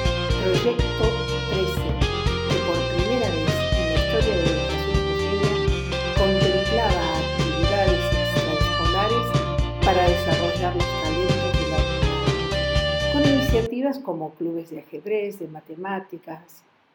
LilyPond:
<<
  \new Staff \with { instrumentName = "Lead electric guitar" } { \time 4/4 \key f \dorian \tempo 4 = 123 c''8 bes'8 aes'8 bes'2 r8 | aes'8 bes'8 c''4 c''4 ees''4 | d''8 c''4 g'2 r8 | c''8 d''4. c''4. d''8~ |
d''2.~ d''8 r8 | c''8 d''4 r8 c''4. c''8~ | c''8 aes'8 g'8 d''2 r8 | }
  \new Staff \with { instrumentName = "Clean electric guitar" } { \time 4/4 \key f \dorian <f f'>8 d'8 f'8 d'8 f'8 d'8 f'8 d'8 | <f g'>8 c'8 g'8 c'8 g'8 c'8 f'16 g'16 c'8 | <e g'>8 d'8 g'8 d'8 g'8 d'8 f'16 g'16 f8 | <f g'>8 c'8 g'8 c'8 f'16 g'16 c'8 g'8 c'8 |
<f f'>8 d'8 f'8 d'8 f'8 d'8 f'8 d'8 | <f g'>8 c'8 f'16 g'16 c'8 g'8 c'8 g'8 c'8 | <e g'>8 d'8 f'16 g'16 c'16 d'16 g'8 d'8 g'8 f8 | }
  \new Staff \with { instrumentName = "Picked electric bass" } { \clef bass \time 4/4 \key f \dorian bes,,8 bes,,8. r16 bes,,8 c,8 c,8 d,8 c,8 | f,,8 f,,4 bes,,4 aes,,8 f,,8 bes,,8 | c,8. c,8. d,8 d,8 e,8 d,8 c,8~ | c,8 c,4 c,4 d,8 c,8 aes,,8 |
bes,,8 bes,,4 aes,,8 bes,,8 bes,,8 c,8 bes,,8 | f,,8 f,,4 bes,,4 aes,,8 g,,8 d,8 | c,8 c,4 c,8 d,8 c,8 bes,,8 c,8 | }
  \new DrumStaff \with { instrumentName = "Drums" } \drummode { \time 4/4 <hh bd>8 <hh bd>8 <hh sn>8 <hh bd>8 <hh bd>8 hh8 sn8 toml16 tomfh16 | <hh bd>8 <hh bd>8 <hh sn>8 hh8 <hh bd>8 hh8 <hh sn>8 <hho bd>8 | <hh bd>8 <hh bd>8 <hh sn>8 hh8 <hh bd>8 hh8 <hh sn>8 <hho bd>8 | hh8 <hh bd>8 <hh sn>8 hh8 <hh bd>8 hh8 <hh sn>8 <hho bd>8 |
<hh bd>8 <hh bd>8 <hh sn>8 <hh bd>8 <hh bd>8 hh8 <hh sn>8 <hh bd>8 | <hh bd>8 <hh bd>8 <hh sn>8 hh8 <hh bd>8 hh8 <hh sn>8 <hho bd>8 | <hh bd>8 <hh bd>8 <hh sn>8 hh8 <hh bd>8 hh8 <hh sn>8 <hho bd>8 | }
>>